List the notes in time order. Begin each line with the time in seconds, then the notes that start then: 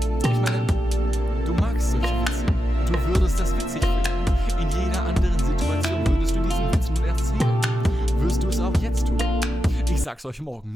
Already playing: A#1 C3 F3 A#3 D4 A4
0.02 closed hi-hat
0.24 A#2 G4, cross-stick, closed hi-hat
0.46 finger snap, closed hi-hat
0.69 A#1, kick, closed hi-hat
0.91 closed hi-hat
1.13 closed hi-hat
1.36 E5
1.58 A#1, kick
2.03 F4, cross-stick
2.27 finger snap
2.48 A#1, kick
2.94 cross-stick
3.15 F1 C3 A3 A4, kick, closed hi-hat
3.38 closed hi-hat
3.60 closed hi-hat
3.82 F1 F4, cross-stick, closed hi-hat
4.04 finger snap, closed hi-hat
4.27 F1, kick, closed hi-hat
4.50 closed hi-hat
4.71 C2, closed hi-hat
4.94 closed hi-hat
5.16 F1, kick, closed hi-hat
5.39 closed hi-hat
5.61 F2 D4, open hi-hat
5.83 E4, finger snap, closed hi-hat
6.06 F1, kick, closed hi-hat
6.29 closed hi-hat
6.50 F4, closed hi-hat
6.73 A#1 F3 A#3 D4, kick, closed hi-hat
6.96 closed hi-hat
7.18 closed hi-hat
7.40 A#2 G4, cross-stick, closed hi-hat
7.63 finger snap, closed hi-hat
7.85 A#1, kick, closed hi-hat
8.08 closed hi-hat
8.30 closed hi-hat
8.52 closed hi-hat
8.75 A#1, kick, closed hi-hat
8.97 closed hi-hat
9.19 F4, cross-stick, closed hi-hat
9.42 finger snap, closed hi-hat
9.64 A#1, kick, closed hi-hat
9.87 closed hi-hat